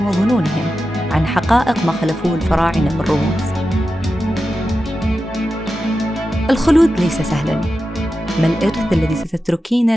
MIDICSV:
0, 0, Header, 1, 6, 480
1, 0, Start_track
1, 0, Key_signature, 3, "major"
1, 0, Tempo, 652174
1, 1775, Time_signature, 4, 2, 24, 8
1, 6796, End_track
2, 0, Start_track
2, 0, Title_t, "Synth arpeggio sound"
2, 0, Program_c, 0, 84
2, 0, Note_on_c, 0, 56, 75
2, 89, Note_off_c, 0, 56, 0
2, 96, Note_on_c, 0, 64, 75
2, 192, Note_off_c, 0, 64, 0
2, 216, Note_on_c, 0, 59, 80
2, 273, Note_off_c, 0, 59, 0
2, 335, Note_on_c, 0, 64, 88
2, 449, Note_off_c, 0, 64, 0
2, 575, Note_on_c, 0, 59, 74
2, 689, Note_off_c, 0, 59, 0
2, 696, Note_on_c, 0, 56, 76
2, 810, Note_off_c, 0, 56, 0
2, 816, Note_on_c, 0, 64, 80
2, 912, Note_off_c, 0, 64, 0
2, 936, Note_on_c, 0, 59, 78
2, 993, Note_off_c, 0, 59, 0
2, 1055, Note_on_c, 0, 64, 68
2, 1169, Note_off_c, 0, 64, 0
2, 1294, Note_on_c, 0, 59, 83
2, 1409, Note_off_c, 0, 59, 0
2, 1415, Note_on_c, 0, 56, 83
2, 1529, Note_off_c, 0, 56, 0
2, 1535, Note_on_c, 0, 64, 73
2, 1631, Note_off_c, 0, 64, 0
2, 1655, Note_on_c, 0, 59, 75
2, 1713, Note_off_c, 0, 59, 0
2, 1775, Note_on_c, 0, 61, 77
2, 1889, Note_off_c, 0, 61, 0
2, 2015, Note_on_c, 0, 57, 77
2, 2129, Note_off_c, 0, 57, 0
2, 2134, Note_on_c, 0, 54, 77
2, 2248, Note_off_c, 0, 54, 0
2, 2254, Note_on_c, 0, 61, 85
2, 2351, Note_off_c, 0, 61, 0
2, 2374, Note_on_c, 0, 57, 76
2, 2432, Note_off_c, 0, 57, 0
2, 2494, Note_on_c, 0, 61, 74
2, 2608, Note_off_c, 0, 61, 0
2, 2734, Note_on_c, 0, 57, 84
2, 2848, Note_off_c, 0, 57, 0
2, 2853, Note_on_c, 0, 54, 74
2, 2968, Note_off_c, 0, 54, 0
2, 2972, Note_on_c, 0, 61, 69
2, 3070, Note_off_c, 0, 61, 0
2, 3093, Note_on_c, 0, 57, 79
2, 3152, Note_off_c, 0, 57, 0
2, 3213, Note_on_c, 0, 61, 85
2, 3328, Note_off_c, 0, 61, 0
2, 3453, Note_on_c, 0, 57, 76
2, 3568, Note_off_c, 0, 57, 0
2, 3572, Note_on_c, 0, 54, 76
2, 3688, Note_off_c, 0, 54, 0
2, 3692, Note_on_c, 0, 57, 85
2, 3751, Note_off_c, 0, 57, 0
2, 3812, Note_on_c, 0, 61, 72
2, 3871, Note_off_c, 0, 61, 0
2, 3933, Note_on_c, 0, 64, 73
2, 4048, Note_off_c, 0, 64, 0
2, 4172, Note_on_c, 0, 61, 86
2, 4288, Note_off_c, 0, 61, 0
2, 4292, Note_on_c, 0, 57, 77
2, 4403, Note_off_c, 0, 57, 0
2, 4411, Note_on_c, 0, 57, 73
2, 4471, Note_off_c, 0, 57, 0
2, 4531, Note_on_c, 0, 61, 77
2, 4591, Note_off_c, 0, 61, 0
2, 4651, Note_on_c, 0, 64, 83
2, 4767, Note_off_c, 0, 64, 0
2, 4891, Note_on_c, 0, 61, 68
2, 5007, Note_off_c, 0, 61, 0
2, 5012, Note_on_c, 0, 57, 83
2, 5123, Note_off_c, 0, 57, 0
2, 5132, Note_on_c, 0, 57, 89
2, 5192, Note_off_c, 0, 57, 0
2, 5252, Note_on_c, 0, 61, 74
2, 5311, Note_off_c, 0, 61, 0
2, 5372, Note_on_c, 0, 64, 74
2, 5487, Note_off_c, 0, 64, 0
2, 5613, Note_on_c, 0, 61, 80
2, 5728, Note_off_c, 0, 61, 0
2, 5734, Note_on_c, 0, 57, 71
2, 5844, Note_off_c, 0, 57, 0
2, 5853, Note_on_c, 0, 57, 75
2, 5912, Note_off_c, 0, 57, 0
2, 5974, Note_on_c, 0, 61, 79
2, 6032, Note_off_c, 0, 61, 0
2, 6094, Note_on_c, 0, 64, 85
2, 6208, Note_off_c, 0, 64, 0
2, 6334, Note_on_c, 0, 61, 71
2, 6449, Note_off_c, 0, 61, 0
2, 6454, Note_on_c, 0, 57, 79
2, 6566, Note_off_c, 0, 57, 0
2, 6574, Note_on_c, 0, 57, 83
2, 6633, Note_off_c, 0, 57, 0
2, 6694, Note_on_c, 0, 61, 77
2, 6753, Note_off_c, 0, 61, 0
2, 6796, End_track
3, 0, Start_track
3, 0, Title_t, "Analog synth pad"
3, 0, Program_c, 1, 89
3, 0, Note_on_c, 1, 52, 85
3, 0, Note_on_c, 1, 56, 73
3, 0, Note_on_c, 1, 59, 78
3, 0, Note_on_c, 1, 68, 93
3, 1744, Note_off_c, 1, 52, 0
3, 1745, Note_off_c, 1, 68, 0
3, 1757, Note_off_c, 1, 56, 0
3, 1757, Note_off_c, 1, 59, 0
3, 1773, Note_on_c, 1, 57, 76
3, 1774, Note_on_c, 1, 69, 89
3, 1775, Note_on_c, 1, 54, 86
3, 1776, Note_on_c, 1, 61, 76
3, 3676, Note_off_c, 1, 54, 0
3, 3693, Note_on_c, 1, 52, 85
3, 5585, Note_off_c, 1, 69, 0
3, 5611, Note_on_c, 1, 71, 92
3, 6796, Note_off_c, 1, 52, 0
3, 6796, Note_off_c, 1, 57, 0
3, 6796, Note_off_c, 1, 61, 0
3, 6796, Note_off_c, 1, 71, 0
3, 6796, End_track
4, 0, Start_track
4, 0, Title_t, "Overdriven electric guitar"
4, 0, Program_c, 2, 29
4, 95, Note_on_c, 2, 52, 73
4, 155, Note_off_c, 2, 52, 0
4, 335, Note_on_c, 2, 59, 82
4, 425, Note_off_c, 2, 59, 0
4, 455, Note_on_c, 2, 52, 97
4, 515, Note_off_c, 2, 52, 0
4, 695, Note_on_c, 2, 59, 74
4, 731, Note_off_c, 2, 59, 0
4, 816, Note_on_c, 2, 52, 77
4, 905, Note_off_c, 2, 52, 0
4, 1055, Note_on_c, 2, 52, 74
4, 1115, Note_off_c, 2, 52, 0
4, 1297, Note_on_c, 2, 59, 80
4, 1386, Note_off_c, 2, 59, 0
4, 1415, Note_on_c, 2, 52, 95
4, 1475, Note_off_c, 2, 52, 0
4, 1656, Note_on_c, 2, 59, 72
4, 1691, Note_off_c, 2, 59, 0
4, 1776, Note_on_c, 2, 54, 78
4, 1865, Note_off_c, 2, 54, 0
4, 2015, Note_on_c, 2, 54, 76
4, 2075, Note_off_c, 2, 54, 0
4, 2255, Note_on_c, 2, 61, 85
4, 2345, Note_off_c, 2, 61, 0
4, 2375, Note_on_c, 2, 54, 102
4, 2435, Note_off_c, 2, 54, 0
4, 2615, Note_on_c, 2, 61, 74
4, 2651, Note_off_c, 2, 61, 0
4, 2735, Note_on_c, 2, 54, 80
4, 2825, Note_off_c, 2, 54, 0
4, 2974, Note_on_c, 2, 54, 73
4, 3035, Note_off_c, 2, 54, 0
4, 3215, Note_on_c, 2, 61, 82
4, 3305, Note_off_c, 2, 61, 0
4, 3334, Note_on_c, 2, 54, 96
4, 3395, Note_off_c, 2, 54, 0
4, 3575, Note_on_c, 2, 61, 77
4, 3611, Note_off_c, 2, 61, 0
4, 3695, Note_on_c, 2, 57, 77
4, 3785, Note_off_c, 2, 57, 0
4, 3936, Note_on_c, 2, 57, 69
4, 3995, Note_off_c, 2, 57, 0
4, 4175, Note_on_c, 2, 64, 81
4, 4265, Note_off_c, 2, 64, 0
4, 4295, Note_on_c, 2, 57, 93
4, 4355, Note_off_c, 2, 57, 0
4, 4535, Note_on_c, 2, 64, 75
4, 4571, Note_off_c, 2, 64, 0
4, 4656, Note_on_c, 2, 57, 83
4, 4745, Note_off_c, 2, 57, 0
4, 4895, Note_on_c, 2, 57, 77
4, 4955, Note_off_c, 2, 57, 0
4, 5136, Note_on_c, 2, 64, 77
4, 5225, Note_off_c, 2, 64, 0
4, 5254, Note_on_c, 2, 57, 97
4, 5315, Note_off_c, 2, 57, 0
4, 5496, Note_on_c, 2, 64, 74
4, 5532, Note_off_c, 2, 64, 0
4, 5616, Note_on_c, 2, 57, 77
4, 5705, Note_off_c, 2, 57, 0
4, 5855, Note_on_c, 2, 57, 73
4, 5915, Note_off_c, 2, 57, 0
4, 6097, Note_on_c, 2, 64, 88
4, 6186, Note_off_c, 2, 64, 0
4, 6216, Note_on_c, 2, 57, 97
4, 6275, Note_off_c, 2, 57, 0
4, 6456, Note_on_c, 2, 64, 75
4, 6492, Note_off_c, 2, 64, 0
4, 6576, Note_on_c, 2, 57, 82
4, 6666, Note_off_c, 2, 57, 0
4, 6796, End_track
5, 0, Start_track
5, 0, Title_t, "Analog synth bass"
5, 0, Program_c, 3, 38
5, 0, Note_on_c, 3, 32, 85
5, 1751, Note_off_c, 3, 32, 0
5, 1775, Note_on_c, 3, 30, 89
5, 3671, Note_off_c, 3, 30, 0
5, 3694, Note_on_c, 3, 33, 89
5, 6796, Note_off_c, 3, 33, 0
5, 6796, End_track
6, 0, Start_track
6, 0, Title_t, "Drums"
6, 96, Note_on_c, 9, 42, 94
6, 170, Note_off_c, 9, 42, 0
6, 217, Note_on_c, 9, 42, 51
6, 290, Note_off_c, 9, 42, 0
6, 337, Note_on_c, 9, 38, 127
6, 337, Note_on_c, 9, 42, 56
6, 410, Note_off_c, 9, 38, 0
6, 410, Note_off_c, 9, 42, 0
6, 457, Note_on_c, 9, 42, 26
6, 530, Note_off_c, 9, 42, 0
6, 576, Note_on_c, 9, 42, 97
6, 650, Note_off_c, 9, 42, 0
6, 696, Note_on_c, 9, 42, 55
6, 769, Note_off_c, 9, 42, 0
6, 816, Note_on_c, 9, 36, 122
6, 816, Note_on_c, 9, 42, 49
6, 889, Note_off_c, 9, 36, 0
6, 889, Note_off_c, 9, 42, 0
6, 935, Note_on_c, 9, 42, 29
6, 1009, Note_off_c, 9, 42, 0
6, 1056, Note_on_c, 9, 36, 111
6, 1056, Note_on_c, 9, 42, 98
6, 1129, Note_off_c, 9, 36, 0
6, 1129, Note_off_c, 9, 42, 0
6, 1175, Note_on_c, 9, 42, 51
6, 1249, Note_off_c, 9, 42, 0
6, 1295, Note_on_c, 9, 38, 123
6, 1295, Note_on_c, 9, 42, 53
6, 1369, Note_off_c, 9, 38, 0
6, 1369, Note_off_c, 9, 42, 0
6, 1416, Note_on_c, 9, 42, 29
6, 1490, Note_off_c, 9, 42, 0
6, 1536, Note_on_c, 9, 42, 90
6, 1609, Note_off_c, 9, 42, 0
6, 1655, Note_on_c, 9, 42, 53
6, 1729, Note_off_c, 9, 42, 0
6, 1775, Note_on_c, 9, 36, 125
6, 1775, Note_on_c, 9, 42, 52
6, 1849, Note_off_c, 9, 36, 0
6, 1849, Note_off_c, 9, 42, 0
6, 1896, Note_on_c, 9, 42, 28
6, 1970, Note_off_c, 9, 42, 0
6, 2015, Note_on_c, 9, 36, 64
6, 2015, Note_on_c, 9, 42, 92
6, 2088, Note_off_c, 9, 36, 0
6, 2089, Note_off_c, 9, 42, 0
6, 2135, Note_on_c, 9, 42, 53
6, 2209, Note_off_c, 9, 42, 0
6, 2255, Note_on_c, 9, 38, 126
6, 2255, Note_on_c, 9, 42, 54
6, 2328, Note_off_c, 9, 38, 0
6, 2328, Note_off_c, 9, 42, 0
6, 2375, Note_on_c, 9, 38, 37
6, 2375, Note_on_c, 9, 42, 26
6, 2449, Note_off_c, 9, 38, 0
6, 2449, Note_off_c, 9, 42, 0
6, 2495, Note_on_c, 9, 42, 95
6, 2568, Note_off_c, 9, 42, 0
6, 2614, Note_on_c, 9, 42, 53
6, 2688, Note_off_c, 9, 42, 0
6, 2734, Note_on_c, 9, 36, 117
6, 2734, Note_on_c, 9, 42, 50
6, 2808, Note_off_c, 9, 36, 0
6, 2808, Note_off_c, 9, 42, 0
6, 2854, Note_on_c, 9, 42, 27
6, 2928, Note_off_c, 9, 42, 0
6, 2974, Note_on_c, 9, 36, 66
6, 2974, Note_on_c, 9, 42, 86
6, 3047, Note_off_c, 9, 42, 0
6, 3048, Note_off_c, 9, 36, 0
6, 3094, Note_on_c, 9, 42, 50
6, 3168, Note_off_c, 9, 42, 0
6, 3214, Note_on_c, 9, 38, 123
6, 3214, Note_on_c, 9, 42, 53
6, 3288, Note_off_c, 9, 38, 0
6, 3288, Note_off_c, 9, 42, 0
6, 3334, Note_on_c, 9, 42, 27
6, 3408, Note_off_c, 9, 42, 0
6, 3454, Note_on_c, 9, 36, 107
6, 3454, Note_on_c, 9, 42, 90
6, 3528, Note_off_c, 9, 36, 0
6, 3528, Note_off_c, 9, 42, 0
6, 3574, Note_on_c, 9, 42, 55
6, 3648, Note_off_c, 9, 42, 0
6, 3694, Note_on_c, 9, 36, 116
6, 3695, Note_on_c, 9, 42, 49
6, 3767, Note_off_c, 9, 36, 0
6, 3768, Note_off_c, 9, 42, 0
6, 3814, Note_on_c, 9, 42, 27
6, 3888, Note_off_c, 9, 42, 0
6, 3935, Note_on_c, 9, 42, 91
6, 4008, Note_off_c, 9, 42, 0
6, 4055, Note_on_c, 9, 42, 49
6, 4128, Note_off_c, 9, 42, 0
6, 4176, Note_on_c, 9, 38, 122
6, 4176, Note_on_c, 9, 42, 52
6, 4250, Note_off_c, 9, 38, 0
6, 4250, Note_off_c, 9, 42, 0
6, 4295, Note_on_c, 9, 42, 25
6, 4369, Note_off_c, 9, 42, 0
6, 4415, Note_on_c, 9, 42, 91
6, 4489, Note_off_c, 9, 42, 0
6, 4535, Note_on_c, 9, 42, 51
6, 4608, Note_off_c, 9, 42, 0
6, 4654, Note_on_c, 9, 36, 120
6, 4655, Note_on_c, 9, 42, 50
6, 4727, Note_off_c, 9, 36, 0
6, 4729, Note_off_c, 9, 42, 0
6, 4775, Note_on_c, 9, 42, 26
6, 4849, Note_off_c, 9, 42, 0
6, 4894, Note_on_c, 9, 36, 99
6, 4895, Note_on_c, 9, 42, 83
6, 4967, Note_off_c, 9, 36, 0
6, 4969, Note_off_c, 9, 42, 0
6, 5016, Note_on_c, 9, 42, 49
6, 5089, Note_off_c, 9, 42, 0
6, 5135, Note_on_c, 9, 38, 117
6, 5135, Note_on_c, 9, 42, 54
6, 5209, Note_off_c, 9, 38, 0
6, 5209, Note_off_c, 9, 42, 0
6, 5255, Note_on_c, 9, 42, 26
6, 5329, Note_off_c, 9, 42, 0
6, 5375, Note_on_c, 9, 42, 87
6, 5449, Note_off_c, 9, 42, 0
6, 5496, Note_on_c, 9, 42, 50
6, 5569, Note_off_c, 9, 42, 0
6, 5614, Note_on_c, 9, 36, 118
6, 5615, Note_on_c, 9, 42, 51
6, 5688, Note_off_c, 9, 36, 0
6, 5689, Note_off_c, 9, 42, 0
6, 5736, Note_on_c, 9, 42, 27
6, 5810, Note_off_c, 9, 42, 0
6, 5855, Note_on_c, 9, 36, 58
6, 5855, Note_on_c, 9, 42, 87
6, 5928, Note_off_c, 9, 36, 0
6, 5929, Note_off_c, 9, 42, 0
6, 5976, Note_on_c, 9, 42, 48
6, 6050, Note_off_c, 9, 42, 0
6, 6097, Note_on_c, 9, 38, 116
6, 6097, Note_on_c, 9, 42, 51
6, 6170, Note_off_c, 9, 38, 0
6, 6170, Note_off_c, 9, 42, 0
6, 6216, Note_on_c, 9, 42, 24
6, 6290, Note_off_c, 9, 42, 0
6, 6336, Note_on_c, 9, 42, 85
6, 6410, Note_off_c, 9, 42, 0
6, 6456, Note_on_c, 9, 42, 51
6, 6529, Note_off_c, 9, 42, 0
6, 6575, Note_on_c, 9, 36, 112
6, 6576, Note_on_c, 9, 42, 47
6, 6649, Note_off_c, 9, 36, 0
6, 6649, Note_off_c, 9, 42, 0
6, 6696, Note_on_c, 9, 42, 26
6, 6770, Note_off_c, 9, 42, 0
6, 6796, End_track
0, 0, End_of_file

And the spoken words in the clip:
وظنونهم عن حقائق ما خلفوه الفراعنة من رموز. الخلود ليس سهلا ما الإرث الذي ستتركين